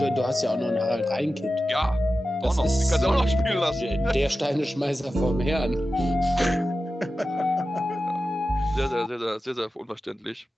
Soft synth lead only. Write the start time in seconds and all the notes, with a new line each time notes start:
Already playing: F5
0.16 D#5
0.50 D#5
0.58 C#5
1.00 C5
1.42 D#5
2.25 F5
2.59 D#5
2.67 E5
5.92 F#5
5.99 F5
7.24 F#5
7.66 G#5
8.91 G#5